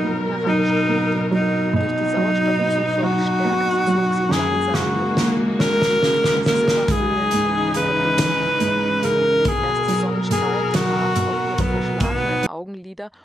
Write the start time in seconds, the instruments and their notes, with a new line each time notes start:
Already playing: upright piano B2 F#3, string section B2 F#3 A#4, tenor saxophone D#4
0.03 upright piano B3
0.46 upright piano F#3, tenor saxophone D#4
0.88 upright piano B3
1.31 upright piano F#3, tenor saxophone D#4
1.73 upright piano B2, string section D#4, tenor saxophone D#4
2.17 upright piano F#3
2.59 upright piano B3
3.02 upright piano F#3, tenor saxophone F#4
3.45 upright piano B3
3.87 upright piano F#3
4.29 upright piano F#2, string section G#3 A#3 F#4, tenor saxophone G#4, snare
4.73 upright piano C#3, tenor saxophone F#4, snare
5.17 upright piano A#3, snare
5.59 upright piano C#4, tenor saxophone A#4, snare
5.82 snare
6.02 upright piano C#3, snare
6.24 snare
6.45 upright piano A#3, tenor saxophone A#4, snare
6.68 snare
6.88 upright piano C#2, string section E3 C#4 D#4, tenor saxophone G#4, kick, closed hi-hat
7.31 upright piano G#2, closed hi-hat
7.74 upright piano C#3, tenor saxophone B4, closed hi-hat
8.17 upright piano E3, snare, closed hi-hat
8.60 upright piano G#2, closed hi-hat
9.02 upright piano C#3, tenor saxophone A#4, closed hi-hat
9.45 upright piano B2, string section B2 F#3 A#4, tenor saxophone G#4, kick, closed hi-hat
9.88 upright piano F#3, closed hi-hat
10.30 upright piano B2, tenor saxophone G#4, closed hi-hat
10.74 upright piano F#3, tenor saxophone F#4, snare, closed hi-hat
11.16 upright piano B2, closed hi-hat
11.58 upright piano F#3, tenor saxophone B3, kick, closed hi-hat
12.00 upright piano B2, tenor saxophone B3, string section D#4, kick, closed hi-hat
12.43 upright piano F#3, closed hi-hat